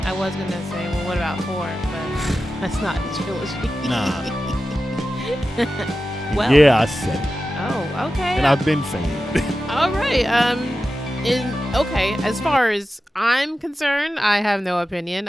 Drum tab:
CC |x---------------|----------------|----------------|----------------|
HH |----o---o---o---|o---o---o---o---|o---o---o---o---|o---o---o---o---|
SD |----o-------o---|----o-------o---|----o-------o---|----o-------o-oo|
BD |o-------o-o-----|o-------o-o-----|o-------o-o-----|o-------o-o-----|

CC |x---------------|----------------|----------------|
HH |----o---o---o---|o---o---o---o---|o---o---o---o---|
SD |----o-------o---|----o-------o---|----o-------o---|
BD |o-------o-o-----|o-------o-o-----|o-------o-o-----|